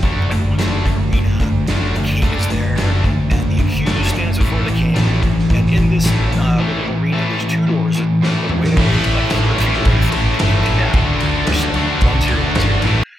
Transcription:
<<
  \new Staff \with { instrumentName = "Distorted electric guitar" } { \time 4/4 \key a \major \tempo 4 = 110 r1 | r1 | r1 | r1 |
<a, e a cis' e'>4. <a, e a cis' e'>2~ <a, e a cis' e'>8 | <d a d' fis'>4. <d a d' fis'>2 <a, e a cis' e'>8 | }
  \new Staff \with { instrumentName = "Distorted electric guitar" } { \clef bass \time 4/4 \key a \major <d a d'>8 <d a>8 <d a d'>8 <d a>8 <d a>8 <d a>8 <d a d'>8 <d a>8 | <d a d'>8 <d a>8 <d a d'>8 <d a>8 <d a>8 <d a>8 <d a d'>8 <d a>8 | <a, e a>8 <a, e>8 <a, e a>8 <a, e>8 <a, e>8 <a, e>8 <a, e a>8 <a, e>8 | <a, e a>8 <a, e>8 <a, e a>8 <a, e>8 <a, e>8 <a, e>8 <a, e a>8 <a, e>8 |
<a, e a>4. <a, e a>4. <a, e a>4 | <d a d'>4. <d a d'>4. <d a d'>8 <a, e a>8 | }
  \new Staff \with { instrumentName = "Distorted electric guitar" } { \clef bass \time 4/4 \key a \major <d a d'>8 <d a>8 <d a d'>8 <d a>8 <d a>8 <d a>8 <d a d'>8 <d a>8 | <d a d'>8 <d a>8 <d a d'>8 <d a>8 <d a>8 <d a>8 <d a d'>8 <d a>8 | <a, e a>8 <a, e>8 <a, e a>8 <a, e>8 <a, e>8 <a, e>8 <a, e a>8 <a, e>8 | <a, e a>8 <a, e>8 <a, e a>8 <a, e>8 <a, e>8 <a, e>8 <a, e a>8 <a, e>8 |
<a, e a>2 <a, e a>2 | <d a d'>2 <d a d'>4. <a, e a>8 | }
  \new Staff \with { instrumentName = "Picked electric bass" } { \clef bass \time 4/4 \key a \major fis,,8 fis,,8 fis,,8 fis,,8 fis,,4 fis,,8 fis,,8 | fis,,8 fis,,8 fis,,8 fis,,8 fis,,4 fis,,8 fis,,8 | a,,8 a,,8 a,,8 a,,8 a,,4 a,,8 a,,8 | r1 |
a,,8 a,,8 a,,8 a,,8 a,,8 a,,8 g,,8 a,,8 | d,8 d,8 d,8 d,8 b,,8 d,8 g,,8 a,,8 | }
  \new DrumStaff \with { instrumentName = "Drums" } \drummode { \time 4/4 <hh bd>8 hh8 <hh sn>8 <hh bd>8 <hh bd>8 <hh bd>8 <hh sn>8 hh8 | <hh bd>8 hh8 <hh sn>8 <hh bd>8 <hh bd>8 <hh bd>8 <hh sn>8 hh8 | <hh bd>8 hh8 <hh sn>8 <hh bd>16 sn16 <hh bd>16 sn16 <hh bd>8 <hh sn>8 hh8 | r4 r4 r4 sn8 toml16 sn16 |
<cymc bd>8 cymr8 <cymr sn>8 cymr16 sn16 <bd cymr>8 cymr8 <cymr sn>8 cymr8 | <bd cymr>8 cymr8 <cymr sn>8 cymr8 <bd cymr>8 cymr8 <cymr sn>8 cymr8 | }
>>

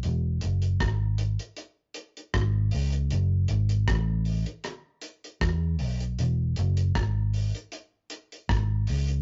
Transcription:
<<
  \new Staff \with { instrumentName = "Fingered electric bass" } { \clef bass \time 4/4 \key e \mixolydian \tempo 4 = 78 e,,8 fis,,8 gis,,8. r4 r16 gis,,8 cis,8 | fis,,8 gis,,8 a,,8. r4 r16 e,8 b,,8 | e,,8 fis,,8 gis,,8. r4 r16 gis,,8 cis,8 | }
  \new DrumStaff \with { instrumentName = "Drums" } \drummode { \time 4/4 hh8 hh16 hh16 <hh bd ss>8 hh16 hh16 hh8 hh16 hh16 <hh bd ss>8 hho16 hh16 | hh8 hh16 hh16 <hh bd ss>8 hho16 hh16 <hh ss>8 hh16 hh16 <hh bd ss>8 hho16 hh16 | hh8 hh16 hh16 <hh bd ss>8 hho16 hh16 hh8 hh16 hh16 <hh bd ss>8 hho16 hh16 | }
>>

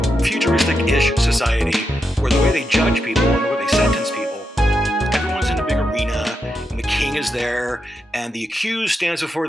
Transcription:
<<
  \new Staff \with { instrumentName = "Analog synth lead" } { \time 4/4 \key gis \minor \tempo 4 = 106 r1 | r4. cis''4 dis''16 cis''8. r8 | gis''4 fis''8. dis''4.~ dis''16 r8 | gis''4 fis''8 gis''2 r8 | }
  \new Staff \with { instrumentName = "Analog polysynth" } { \time 4/4 \key gis \minor r8. <ais gis' cis''>16 r8 <ais gis' cis''>8 r2 | <ais gis' cis''>8 r16 <ais gis' cis''>8 r16 <ais gis' cis''>8 r8 <ais gis' cis''>8 r4 | r8. <b b'>16 r16 <cis' cis''>16 <b b'>16 r16 <cis' cis''>16 r16 <dis' dis''>8 r4 | r1 | }
  \new Staff \with { instrumentName = "Analog polysynth" } { \time 4/4 \key gis \minor <gis ais cis' e' ais'>16 r16 <gis ais cis' e' ais'>4 r2 r8 | <gis ais cis' e' gis'>8 r16 <gis ais cis' e' ais'>8 r16 <gis ais cis' e' ais'>8 r8 <gis ais cis' e' ais'>8 r4 | <gis dis' fis' b'>8. r8. <gis dis' fis' b'>4 r8. <gis dis' fis' b'>8 r16 | <gis dis' fis' b'>8. r8. <gis dis' fis' b'>4 r8. <gis dis' fis' b'>8 r16 | }
  \new Staff \with { instrumentName = "Analog synth bass" } { \clef bass \time 4/4 \key gis \minor ais,,8. dis,16 e,8 gis,8 ais,8 r16 e,16 r16 cis,16 fis,,16 gis,,16 | ais,,8 r16 ais,,8 r16 ais,,8 r8 ais,,8 r4 | gis,,8. b,,16 dis,8 dis,8 gis,8 r16 dis,16 r16 b,,16 e,,16 fis,,16 | gis,,8. b,,16 b,,8 gis,,8 gis,8 r16 gis,,16 b,,8 fis,,8 | }
  \new DrumStaff \with { instrumentName = "Drums" } \drummode { \time 4/4 <hh bd>16 hh16 hh16 hh16 <hc hh sn>16 hh16 <hh bd>16 hh16 <hh bd>8 <hh bd>16 hh16 <hc hh sn>8 hho16 <hh bd>16 | <cymc bd sn>8. <bd sn>16 r8 <bd sn>8 r8 <cymc bd sn>8 r4 | <hh bd>16 hh16 hh16 hh16 <hc hh sn>16 hh16 <hh bd>16 hh16 <hh bd>8 <hh bd>16 hh16 <hc hh sn>8 hho16 <hh bd>16 | <hh bd>16 hh16 hh16 hh16 <hc hh sn>16 hh16 <hh bd>16 hh16 <hh bd sn>8 <hh sn>16 <hh sn>16 <hh sn>16 sn16 <hho sn>16 <hh sn>16 | }
>>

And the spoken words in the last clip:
futuristic-ish society where the way they judge people and the way they sentence people everyone's in a big arena and the king is there and the accused stands before